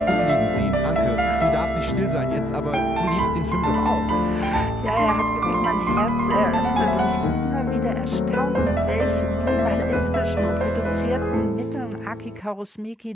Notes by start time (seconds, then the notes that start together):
Already playing: A1 A2 A3 D4 C5 D5 E5 F5
0.07 F3 A3 D4 F5
0.19 D5
0.29 E5
0.54 C1 C2
0.73 D5
0.96 A3 E4 E5
1.18 F5
1.41 A3 E4 E5
1.87 C1 C2
2.31 A3 E4
2.73 A3 E4 G5
2.96 A5
3.07 C6
3.18 D1 D2 B5
3.51 C6
3.63 A3 D4 A5
3.74 B5
3.86 A5
4.09 F3 A3 D4 B5
4.43 G5
4.53 A1 A2 A5
4.85 B5
4.97 A3 D4 C6
5.08 D6
5.19 C6
5.42 F3 A3 D4 D6
5.54 C6
5.64 B5
5.87 D#1 D#2 C6
5.97 D#6
6.08 B5
6.19 C6
6.30 A3 C4 B5
6.53 A5
6.65 F#5
6.76 F#3 A3 C4 G#5
6.88 E5
6.99 F#5
7.23 D#2 D#3
7.67 A3 C4
8.12 F#3 A3 C4
8.33 B4
8.55 E1 E2 C5
8.67 D5
8.77 E5
8.88 C5
9.00 A3 C4 D5
9.47 E3 A3 C4 C5
9.59 E5
9.70 D5
9.82 C5
9.92 E1 E2 B4
10.14 E5
10.37 G#3 E4 D5
10.49 B4
10.61 C5
10.85 E3 G#3 E4 B4
11.22 G#4
11.31 A2 E3 C4 E4 A4